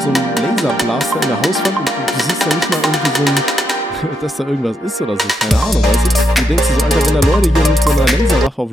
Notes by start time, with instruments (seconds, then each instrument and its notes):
Already playing: tine electric piano F3 G3 A#3 D4 G4, analog synth pad F3 A#3 G4, supersaw synth G3 F4 A#4 D5 G5, riser
0.15 supersaw synth G3 F4 A#4 D5 G5, synth pluck F5, snare, closed hi-hat
0.34 tine electric piano F3 G3 A#3 D4, supersaw synth G3 F4 A#4 D5 G5, synth pluck F5, snare, closed hi-hat
0.39 tine electric piano G4
0.58 snare, closed hi-hat
0.69 supersaw synth G3 F4 A#4 D5 G5, synth pluck G5
0.80 snare, closed hi-hat
1.01 supersaw synth G3 F4 A#4 D5 G5, synth pluck F5, snare, open hi-hat
1.12 high woodblock
1.20 tine electric piano F3 G3 A#3 D4, supersaw synth G3 F4 A#4 D5 G5, synth pluck F5, snare, closed hi-hat
1.24 tine electric piano G4
1.44 snare, closed hi-hat
1.55 supersaw synth G3 F4 A#4 D5 G5, synth pluck G5
1.65 snare, closed hi-hat
1.77 high woodblock
1.87 supersaw synth G3 F4 A#4 D5 G5, synth pluck F5, snare, closed hi-hat
2.06 analog synth pad D#3 F4, tine electric piano F3 G3 A#3 D4 G4, supersaw synth G3 F4 A#4 D5 G5, synth pluck F5, snare, closed hi-hat
2.20 snare
2.29 snare, closed hi-hat
2.41 supersaw synth G3 F4 A#4 D5 G5, synth pluck G5, snare
2.49 tine electric piano F3 G3 A#3 D4 G4, supersaw synth G3 F4 A#4 D5 G5, synth pluck F5, snare, closed hi-hat
2.62 snare
2.72 snare, open hi-hat, high woodblock
2.84 supersaw synth G3 F4 A#4 D5 G5, synth pluck G5, snare, high woodblock
2.92 tine electric piano F3 G3 A#3 D4, supersaw synth G3 F4 A#4 D5 G5, synth pluck F5, snare, closed hi-hat
2.96 tine electric piano G4
3.05 snare
3.15 snare, closed hi-hat
3.27 supersaw synth G3 F4 A#4 D5 G5, synth pluck G5, snare
3.35 tine electric piano F3 G3 A#3 D4 G4, supersaw synth G3 F4 A#4 D5 G5, synth pluck F5, snare, closed hi-hat
3.48 snare
3.58 snare, closed hi-hat
3.69 supersaw synth G3 F4 A#4 D5 G5, synth pluck G5, snare
4.65 swell
5.20 snare
5.30 snare
5.41 snare
5.51 808-style bass A#1, supersaw synth A#3 G#4 C5 D5 A#5, synth pluck D5, kick, closed hi-hat, crash
5.62 high woodblock
5.72 closed hi-hat
5.83 supersaw synth A#3 G#4 C5 D5 A#5, synth pluck D5
5.94 closed hi-hat
6.05 closed hi-hat
6.10 closed hi-hat
6.15 supersaw synth A#3 G#4 C5 D5 A#5, synth pluck D5, open hi-hat
6.37 clap, closed hi-hat
6.58 supersaw synth A#3 G#4 C5 D5 A#5, synth pluck C5, closed hi-hat
6.80 closed hi-hat
6.91 supersaw synth A#3 G#4 C5 D5 A#5, synth pluck G#4, closed hi-hat
7.01 closed hi-hat
7.05 closed hi-hat
7.08 closed hi-hat
7.22 808-style bass A#1, supersaw synth A#3 G#4 C5 D5 A#5, synth pluck G#4, closed hi-hat
7.34 high woodblock
7.44 closed hi-hat
7.55 supersaw synth A#3 G#4 C5 D5 A#5
7.65 synth pluck D5, closed hi-hat
7.77 closed hi-hat
7.82 closed hi-hat
7.87 supersaw synth A#3 G#4 C5 D5 A#5, open hi-hat, high woodblock
7.98 synth pluck C5
8.08 clap, closed hi-hat
8.20 synth pluck A#4
8.30 supersaw synth A#3 G#4 C5 D5 A#5, closed hi-hat
8.41 synth pluck G#4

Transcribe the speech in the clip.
so einem Laserblaster in der Hauswand und du, siehst da nicht mal irgendwie so ein, dass da irgendwas ist oder so, keine Ahnung, weißt du? Und du denkst dir so, Alter, wenn da Leute hier mit so einer Laserwaffe auf